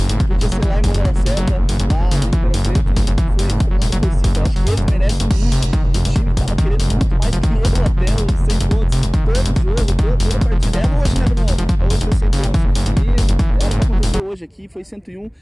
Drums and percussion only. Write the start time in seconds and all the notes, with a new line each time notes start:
0.09 closed hi-hat
0.20 kick, closed hi-hat
0.41 open hi-hat
0.52 closed hi-hat
0.63 kick, closed hi-hat
0.84 kick, open hi-hat
0.94 closed hi-hat
1.05 kick, closed hi-hat
1.26 open hi-hat
1.37 closed hi-hat
1.48 kick, closed hi-hat
1.69 open hi-hat
1.80 closed hi-hat
1.90 kick, closed hi-hat
2.11 open hi-hat
2.22 closed hi-hat
2.33 kick, closed hi-hat
2.54 open hi-hat
2.65 closed hi-hat
2.75 kick, closed hi-hat
2.96 kick, open hi-hat
3.07 closed hi-hat
3.18 kick, closed hi-hat
3.39 open hi-hat
3.50 closed hi-hat
3.60 kick, closed hi-hat
3.82 open hi-hat
3.92 closed hi-hat
4.03 kick, closed hi-hat
4.24 kick, open hi-hat
4.35 closed hi-hat
4.45 kick, closed hi-hat
4.56 open hi-hat
4.67 open hi-hat
4.77 closed hi-hat
4.88 kick, closed hi-hat
5.09 open hi-hat
5.20 closed hi-hat
5.31 kick, closed hi-hat, crash
5.52 open hi-hat
5.62 closed hi-hat
5.73 kick, closed hi-hat
5.94 open hi-hat
6.05 closed hi-hat
6.16 kick, closed hi-hat
6.37 kick, open hi-hat
6.48 closed hi-hat
6.58 kick, closed hi-hat
6.80 open hi-hat
6.90 closed hi-hat
7.01 kick, closed hi-hat
7.22 open hi-hat
7.33 closed hi-hat
7.43 kick, closed hi-hat
7.65 kick, open hi-hat
7.75 closed hi-hat
7.86 kick, closed hi-hat
8.07 open hi-hat
8.18 closed hi-hat
8.29 kick, closed hi-hat
8.50 open hi-hat
8.61 closed hi-hat
8.71 kick, closed hi-hat
8.92 open hi-hat
9.03 closed hi-hat
9.14 kick, closed hi-hat
9.35 open hi-hat
9.46 closed hi-hat
9.56 kick, closed hi-hat
9.77 kick, open hi-hat
9.88 closed hi-hat
9.99 kick, closed hi-hat
10.20 open hi-hat
10.31 closed hi-hat
10.41 kick, closed hi-hat
10.63 open hi-hat
10.73 closed hi-hat
10.84 kick, closed hi-hat
11.05 kick, open hi-hat
11.16 closed hi-hat
11.27 kick, closed hi-hat
11.37 open hi-hat
11.48 open hi-hat
11.58 closed hi-hat
11.69 kick, closed hi-hat
11.90 open hi-hat
12.01 closed hi-hat
12.12 kick, closed hi-hat
12.33 open hi-hat
12.44 closed hi-hat
12.54 kick, closed hi-hat
12.75 open hi-hat
12.86 closed hi-hat
12.97 kick, closed hi-hat
13.18 kick, open hi-hat
13.29 closed hi-hat
13.39 kick, closed hi-hat
13.61 open hi-hat
13.71 closed hi-hat
13.82 kick, closed hi-hat
14.03 open hi-hat
14.14 closed hi-hat